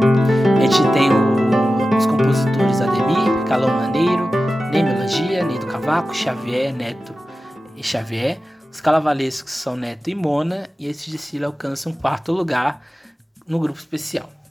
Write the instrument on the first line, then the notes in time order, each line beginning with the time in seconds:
kora
Already playing: A3 C4 E4 F#4 C5 D5 E5
0.02 C3
0.16 E4
0.29 A4
0.45 G3
0.56 E4
0.72 F#4
0.84 C4 E4
0.99 F#4
1.10 A2 C5
1.37 E5
1.52 C4 D5
1.79 C5
1.91 A3
2.19 C3
2.34 E4
2.46 A4
2.59 G3
2.87 F#4
2.99 C4 E4
3.15 F#4
3.26 A2 C5
3.53 E5
3.67 C4 D5
3.95 C5
4.06 A3
4.33 C3 D5
4.48 E5
4.60 F#5
4.74 G3 G5
4.86 A5
5.00 G5
5.13 E4 F#5
5.28 E5
5.40 A2 D5
5.55 C5
5.67 B4
5.83 C4 A4
5.93 G4
6.08 F#4
6.21 A3 E4
6.36 D4
6.47 C3
6.63 E4
6.74 A4
6.90 G3
7.00 E4
7.16 F#4
7.28 C4 E4
7.44 F#4
7.55 A2 C5
7.84 E5
7.98 C4 D5
8.25 C5
8.36 A3
8.63 C3
8.78 E4
8.91 A4
9.06 G3
9.17 E4
9.33 F#4
9.44 C4 E4
9.59 F#4
9.71 A2 C5
9.98 E5
10.12 C4 D5
10.39 C5
10.52 A3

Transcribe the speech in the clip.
A gente tem o, os compositores Ademir, Calão Maneiro, Ney Melodia, Ney do Cavaco, Xavier, Neto e Xavier. Os calavalescos são Neto e Mona, e esse desfile alcança um quarto lugar no grupo especial.